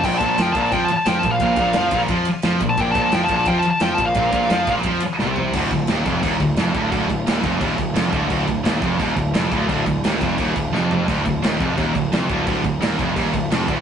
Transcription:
<<
  \new Staff \with { instrumentName = "Lead electric guitar" } { \time 4/4 \key d \phrygian \tempo 4 = 174 \tuplet 3/2 { g''8 a''8 a''8 g''8 a''8 a''8 g''8 a''8 a''8 g''8 a''8 f''8~ } | f''4. r4. \tuplet 3/2 { r4 a''8 } | \tuplet 3/2 { g''8 a''8 a''8 g''8 a''8 a''8 g''8 a''8 a''8 g''8 a''8 f''8~ } | f''4. r2 r8 |
r1 | r1 | r1 | r1 |
r1 | r1 | }
  \new Staff \with { instrumentName = "Distorted electric guitar" } { \clef bass \time 4/4 \key d \phrygian bes,8 bes,8 f8 bes,8 f8 r8 f8 bes,8 | bes,8 bes,8 f8 bes,8 f8 r8 f8 bes,8 | bes,8 bes,8 f8 bes,8 f8 r8 f8 bes,8 | bes,8 bes,8 f8 bes,8 f8 r8 c4 |
d,8 d,8 ees,8 f,8 ees,8 d,8 f,8 d,8 | d,8 d,8 ees,8 f,8 ees,8 d,8 f,8 d,8 | d,8 d,8 ees,8 f,8 ees,8 d,8 f,8 d,8 | d,8 d,8 ees,8 f,8 ees,8 d,8 f,4 |
d,8 d,8 ees,8 f,8 ees,8 d,8 f,8 d,8 | d,8 d,8 ees,8 f,8 ees,8 d,8 f,8 d,8 | }
  \new Staff \with { instrumentName = "Distorted electric guitar" } { \clef bass \time 4/4 \key d \phrygian bes,8 bes,8 f8 bes,8 f8 r8 f8 bes,8 | bes,8 bes,8 f8 bes,8 f8 r8 f8 bes,8 | bes,8 bes,8 f8 bes,8 f8 r8 f8 bes,8 | bes,8 bes,8 f8 bes,8 f8 r8 c4 |
d,8 d,8 ees,8 f,8 ees,8 d,8 f,8 d,8 | d,8 d,8 ees,8 f,8 ees,8 d,8 f,8 d,8 | d,8 d,8 ees,8 f,8 ees,8 d,8 f,8 d,8 | d,8 d,8 ees,8 f,8 ees,8 d,8 f,4 |
d,8 d,8 ees,8 f,8 ees,8 d,8 f,8 d,8 | d,8 d,8 ees,8 f,8 ees,8 d,8 f,8 d,8 | }
  \new Staff \with { instrumentName = "Distorted electric guitar" } { \clef bass \time 4/4 \key d \phrygian bes,8 bes,8 f8 bes,8 f8 r8 f8 bes,8 | bes,8 bes,8 f8 bes,8 f8 r8 f8 bes,8 | bes,8 bes,8 f8 bes,8 f8 r8 f8 bes,8 | bes,8 bes,8 f8 bes,8 f8 r8 c4 |
d,8 d,8 ees,8 f,8 ees,8 d,8 f,8 d,8 | d,8 d,8 ees,8 f,8 ees,8 d,8 f,8 d,8 | d,8 d,8 ees,8 f,8 ees,8 d,8 f,8 d,8 | d,8 d,8 ees,8 f,8 ees,8 d,8 f,4 |
d,8 d,8 ees,8 f,8 ees,8 d,8 f,8 d,8 | d,8 d,8 ees,8 f,8 ees,8 d,8 f,8 d,8 | }
  \new Staff \with { instrumentName = "Picked electric bass" } { \clef bass \time 4/4 \key d \phrygian bes,,8 bes,,8 f,8 bes,,8 f,8 r8 f,8 bes,,8 | bes,,8 bes,,8 f,8 bes,,8 f,8 r8 f,8 bes,,8 | bes,,8 bes,,8 f,8 bes,,8 f,8 r8 f,8 bes,,8 | bes,,8 bes,,8 f,8 bes,,8 f,8 r8 c,4 |
d,,8 d,,8 ees,,8 f,,8 ees,,8 d,,8 f,,8 d,,8 | d,,8 d,,8 ees,,8 f,,8 ees,,8 d,,8 f,,8 d,,8 | d,,8 d,,8 ees,,8 f,,8 ees,,8 d,,8 f,,8 d,,8 | d,,8 d,,8 ees,,8 f,,8 ees,,8 d,,8 f,,4 |
d,,8 d,,8 ees,,8 f,,8 ees,,8 d,,8 f,,8 d,,8 | d,,8 d,,8 ees,,8 f,,8 ees,,8 d,,8 f,,8 d,,8 | }
  \new DrumStaff \with { instrumentName = "Drums" } \drummode { \time 4/4 <cymc bd>8 <bd cymr>8 <cymr sn>8 <bd cymr>16 sn16 <bd cymr>8 cymr8 <cymr sn>8 <bd cymr>8 | <bd cymr>8 <bd cymr>8 <cymr sn>8 <bd cymr>16 sn16 <bd cymr>8 cymr8 <cymr sn>8 <bd cymr>8 | <bd cymr>8 <bd cymr>8 <cymr sn>8 <bd cymr>16 sn16 <bd cymr>8 cymr8 <cymr sn>8 <bd cymr>8 | <bd cymr>8 <bd cymr>16 sn16 <cymr sn>8 <bd cymr>16 sn16 <bd cymr>8 cymr8 sn8 tomfh8 |
<cymc bd>8 <cymc bd>8 <cymc sn>8 <cymc bd>8 <cymc bd>8 <cymc bd>8 <cymc sn>8 <cymc bd>8 | <cymc bd>8 <cymc bd>8 <cymc sn>8 <cymc bd>8 <cymc bd>8 <cymc bd>8 <cymc sn>8 <cymc bd>8 | <cymc bd>8 <cymc bd>8 <cymc sn>8 <cymc bd>8 <cymc bd>8 <cymc bd>8 <cymc sn>8 <cymc bd>8 | <cymc bd>8 <cymc bd>8 <cymc sn>8 <cymc bd>8 <cymc bd>8 <cymc bd>8 sn8 tomfh8 |
<cymc bd>8 <cymc bd>8 <cymc sn>8 <cymc bd>8 <cymc bd>8 <cymc bd>8 <cymc sn>8 <cymc bd>8 | <cymc bd>8 <cymc bd>8 <cymc sn>8 <cymc bd>8 <cymc bd>8 <cymc bd>8 <cymc sn>8 <cymc bd>8 | }
>>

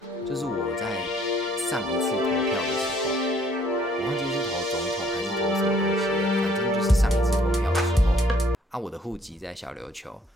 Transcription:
<<
  \new Staff \with { instrumentName = "Analog synth pad" } { \time 4/4 \key bes \lydian \tempo 4 = 140 << { <bes' d''>1 | e''1 | <bes' d''>1~ | <bes' d''>1~ |
<bes' d''>1 | } \\ { f'1 | <c' g' a'>1 | f'1 | <g g' a'>1 |
f'1 | } >> }
  \new Staff \with { instrumentName = "808-style bass" } { \clef bass \time 4/4 \key bes \lydian r1 | r1 | r1 | r1 |
bes,,4.~ bes,,16 f,8. bes,,4. | }
  \new DrumStaff \with { instrumentName = "Drums" } \drummode { \time 4/4 r4 r4 r4 r4 | r4 r4 r4 r4 | r4 r4 r4 r4 | r4 r4 r4 r4 |
<hh bd>8 hh8 hh8 hh8 <hc hh>8 <hh bd>8 hh16 ss16 hh8 | }
>>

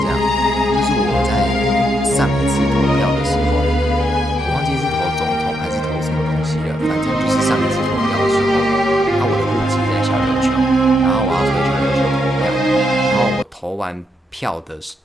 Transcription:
<<
  \new Staff \with { instrumentName = "Violin section" } { \time 6/8 \key aes \major \tempo 4. = 54 bes''4 aes''8 f''4. | des''4 ees''8 f''4 aes''8 | g''2~ g''8 r8 | c'''2. |
aes''2. | aes''4. aes''4. | }
  \new Staff \with { instrumentName = "Violin section" } { \time 6/8 \key aes \major << { aes'4. c''8 bes'8 aes'8 | bes'4. b'4. | g'4. c''8 bes'8 aes'8 | ees''4. ees''4. |
f''4. ees''8 aes''8 g''8 | f''4. aes''4. | } \\ { r2. | r2. | r2. | c''4. ees''8 ees''8 des''8 |
c''4. ees''4. | des''4. ees''8 f''8 ees''8 | } >> }
  \new Staff \with { instrumentName = "Cello section" } { \time 6/8 \key aes \major c4. c4. | des4. d4. | ees4. ees4. | ees'8. g'16 f'16 aes'16 g'4. |
f'16 g'16 ees'16 f'16 ees'8 c'4. | aes'16 g'16 aes'16 c''16 bes'8 c''4. | }
  \new Staff \with { instrumentName = "Viola section" } { \time 6/8 \key aes \major <aes aes'>8 <aes aes'>4. <aes aes'>4 | r8 <bes f'>4 <b aes'>8 <b aes'>4 | r8 <bes bes'>4. <bes bes'>4 | c'4. bes4. |
c'2. | des'4. ees'8 c'8 aes8 | }
  \new Staff \with { instrumentName = "Double bass section" } { \clef bass \time 6/8 \key aes \major c,4. c,4. | des,4. d,4. | ees,4. ees,4. | aes,,4. g,,4. |
aes,,4. c,4. | des,4. c,4. | }
>>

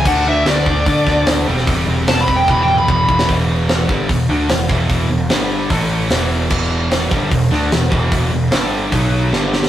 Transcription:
<<
  \new Staff \with { instrumentName = "Lead electric guitar" } { \time 4/4 \key d \lydian \tempo 4 = 149 fis''8 e''8 d''2 r4 | r4 \tuplet 3/2 { a''8 b''8 g''8 b''8 g''8 b''8 } b''4 | r1 | r1 |
r1 | r1 | }
  \new Staff \with { instrumentName = "Distorted electric guitar" } { \clef bass \time 4/4 \key d \lydian <d a d'>2.~ <d a d'>8 <c g c'>8~ | <c g c'>2 <e, b, e>2 | <e, b, e>4. <g, d g>8 <e, b,>8 <d a d'>8 <e, b,>8 <e, b, e>8~ | <e, b, e>8 <e, b,>8 <g, d g>4 <a, e a>4 <e, b, e>4 |
<e, b, e>4. <g, d g>8 <e, b,>8 <d a d'>8 <e, b,>8 <e, b, e>8~ | <e, b, e>8 <e, b,>8 <g, d g>4 <b, fis b>4 <g, d g>4 | }
  \new Staff \with { instrumentName = "Picked electric bass" } { \clef bass \time 4/4 \key d \lydian d,8 d,8 d,8 d,8 d8 d,8 d,8 e,,8 | e,,8 e,,8 e,,8 e,,8 e,,4 e,,8 e,,8 | e,,4. g,,8 e,,8 d,8 e,,8 e,,8~ | e,,8 e,,8 g,,4 a,,4 e,,4 |
e,,4. g,,8 e,,8 d,8 e,,8 e,,8~ | e,,8 e,,8 g,,4 b,,4 g,,4 | }
  \new DrumStaff \with { instrumentName = "Drums" } \drummode { \time 4/4 <cymc bd>4 <hho sn>8 bd8 <hho bd>8 <bd sn>8 <hho sn>8. sn16 | <hho bd>4 <hho sn>8 bd8 <bd tommh>8 toml16 toml16 bd8 bd16 sn16 | <hho bd>4 <hho sn>8 bd8 <hho bd>4 <hho sn>8 bd8 | <hho bd>4 <hho sn>4 <hho bd>4 <hho sn>4 |
<cymc bd>4 <hho sn>8 bd8 <hho bd>8 sn8 <hho sn>8 bd8 | <hho bd>4 <hho sn>4 <hho bd>4 sn8 sn16 sn16 | }
>>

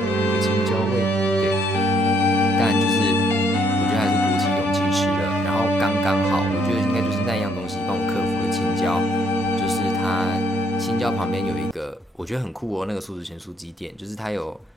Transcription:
<<
  \new Staff \with { instrumentName = "Violin" } { \time 4/4 \key g \minor \tempo 4 = 59 c''8. bes'16 d''8. a''16 g''4 a''8. f''16 | fis''8 fis''8 d''8. ees''16 d''8. c''16 ees''8. d''16 | g''1 | }
  \new Staff \with { instrumentName = "Violin" } { \time 4/4 \key g \minor g'4 g'4 d'2 | d'2. c'8. r16 | d'1 | }
  \new Staff \with { instrumentName = "Viola" } { \time 4/4 \key g \minor a4 g4 bes8 bes4. | c'4 d'4 d'4 c'8. r16 | bes1 | }
  \new Staff \with { instrumentName = "Cello" } { \clef bass \time 4/4 \key g \minor g,1~ | g,2.~ g,8. r16 | g,1 | }
>>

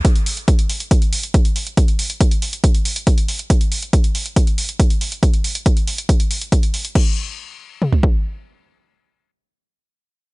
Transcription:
\new DrumStaff \with { instrumentName = "Drums" } \drummode { \time 4/4 \tempo 4 = 139 <hh bd>16 hh16 hho16 hh16 <hh bd>16 hh16 hho16 hh16 <hh bd>16 hh16 hho16 hh16 <hh bd>16 hh16 hho16 hh16 | <hh bd>16 hh16 hho16 hh16 <hh bd>16 hh16 hho16 hh16 <hh bd>16 hh16 hho16 hh16 <hh bd>16 hh16 hho16 hh16 | <hh bd>16 hh16 hho16 hh16 <hh bd>16 hh16 hho16 hh16 <hh bd>16 hh16 hho16 hh16 <hh bd>16 hh16 hho16 hh16 | <hh bd>16 hh16 hho16 hh16 <hh bd>16 hh16 hho16 hh16 <hh bd>16 hh16 hho16 hh16 <hh bd>16 hh16 hho16 hh16 |
<cymc bd>4 r4 toml16 tomfh16 bd8 r4 | r4 r4 r4 r4 | }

